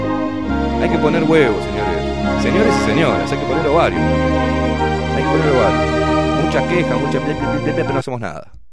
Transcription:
Already playing: double bass section G#1, felt piano D#3 D#4 G#4 D#5 G#5, french horn section C4, violin section D#4 C5 D#5, viola section C5
0.03 cello section D#4, felt piano G#4, cor anglais D#5, flute section G#5
0.07 clarinet D#4
0.25 felt piano D#4
0.47 felt piano C#2, double bass section C#2, french horn section A#3, cello section C#4, violin section D#4 D#5 F5, clarinet D#4, viola section A#4, cor anglais F5, flute section G#5
0.69 felt piano F4
0.91 clarinet D#4, felt piano G#4, cor anglais F5, flute section G#5
1.13 felt piano F5
1.34 french horn section G#3, clarinet D#4, cello section F4, viola section G#4, cor anglais F5, flute section G#5, felt piano G#5
1.57 felt piano F5
1.78 cello section D#4, clarinet D#4, felt piano G#4, cor anglais F5, flute section G#5
2.01 felt piano F4
2.23 felt piano G#2, french horn section C#4, clarinet D#4, cello section G#4, viola section C#5, cor anglais F5, flute section G#5
2.46 felt piano F4
2.66 clarinet D#4, felt piano G#4, cor anglais F5, flute section G#5
2.89 felt piano F5
3.09 clarinet D#4, cello section F4, cor anglais F5, flute section G#5, felt piano G#5
3.30 felt piano F5
3.51 clarinet D#4, felt piano G#4, cor anglais F5, flute section G#5
3.73 felt piano F4
3.93 double bass section D#2, felt piano D#2, timpani D#3, french horn section C4, cello section D#4, violin section D#4 A#4 G5, clarinet D#4, viola section C5, cor anglais G5, flute section A#5
4.15 felt piano D#4
4.35 clarinet D#4, felt piano G4, cor anglais G5, flute section A#5
4.57 felt piano D#5
4.78 french horn section A#3, clarinet D#4, cello section G4, viola section A#4, felt piano G5, cor anglais G5, flute section A#5
5.00 french horn section C4, viola section C5, felt piano D#5
5.20 french horn section C#4, clarinet D#4, felt piano G4, viola section C#5, cor anglais G5, flute section A#5
5.42 felt piano D#4, french horn section F4, viola section F5
5.63 felt piano A#2, french horn section D#4, clarinet D#4, viola section D#5, cor anglais G5, flute section A#5
5.88 felt piano D#4
6.06 clarinet D#4, felt piano G4, cor anglais G5, flute section A#5
6.31 felt piano D#5
6.49 french horn section C4, clarinet D#4, cello section D#4, viola section C5, cor anglais G5, flute section A#5
6.54 felt piano G5
6.76 felt piano D#5
6.95 clarinet D#4, felt piano G4, cor anglais G5, flute section A#5
7.20 felt piano D#4
7.40 double bass section A#1, felt piano A#2, clarinet C#4, violin section C#4 A#4, cello section F4, french horn section C5, viola section C5, cor anglais F5, flute section A#5
7.64 felt piano C#4
7.86 clarinet C#4, felt piano F4, cor anglais F5, flute section A#5

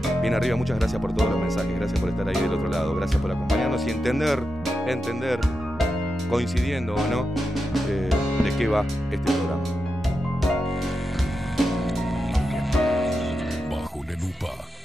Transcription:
0.03 slap bass F1, grand piano C4 F4 A4 D#5, cross-stick, closed hi-hat
0.43 closed hi-hat
0.81 slap bass A1, kick, closed hi-hat
1.19 slap bass A#1, grand piano A#2 C#4 G#4 A#4 F5, kick, closed hi-hat
1.58 cross-stick, closed hi-hat
1.96 kick, closed hi-hat
2.34 slap bass C#2, grand piano C4 G#4 A#4 F5, cross-stick, closed hi-hat
2.41 grand piano C#4
2.73 grand piano D#6, closed hi-hat
2.93 grand piano C#6
3.11 slap bass C#2, kick, closed hi-hat
3.32 grand piano G#5
3.50 slap bass D#2, grand piano D#3 D#4 A#4 C#5 F5, kick, closed hi-hat
3.57 grand piano F#5
3.89 closed hi-hat
4.27 closed hi-hat
4.65 slap bass F#2, grand piano D#4 A#4 C#5 G#5, cross-stick, closed hi-hat
5.03 grand piano C#6, closed hi-hat
5.41 slap bass D#2, grand piano F6, kick, closed hi-hat
5.60 grand piano D#6
5.79 slap bass F2, grand piano D#4 A4 C5 F5, kick, closed hi-hat
6.19 closed hi-hat
6.57 kick, closed hi-hat
6.95 slap bass G#1, grand piano G#2 D#4 G#4 C5 F#5, snare
7.36 snare
7.55 snare
7.72 slap bass C2, snare
8.11 slap bass C#2, grand piano C#3 C#4 G#4 C5 F5, kick, crash
8.50 closed hi-hat
8.89 closed hi-hat
9.26 slap bass F2, grand piano C#4 G#4 C5 F#5, snare, closed hi-hat
9.33 grand piano G#5
9.65 closed hi-hat
9.86 grand piano G#5
10.04 slap bass F1, grand piano F5, kick, closed hi-hat
10.24 grand piano C6
10.42 slap bass F#1, grand piano C#4 F#4 A#4 D#5, kick, closed hi-hat
10.49 grand piano F5
10.82 snare, closed hi-hat
11.19 kick, closed hi-hat
11.57 slap bass A#1, grand piano C#4 F#4 A#4 C5, snare, closed hi-hat
11.95 grand piano A#5, closed hi-hat
12.15 grand piano G#5
12.34 slap bass C#2, grand piano F#5, kick, closed hi-hat
12.54 grand piano F5
12.72 slap bass D#2, grand piano D#3 C#4 F#4 A#4 D#5, kick, closed hi-hat
13.12 closed hi-hat
13.51 closed hi-hat

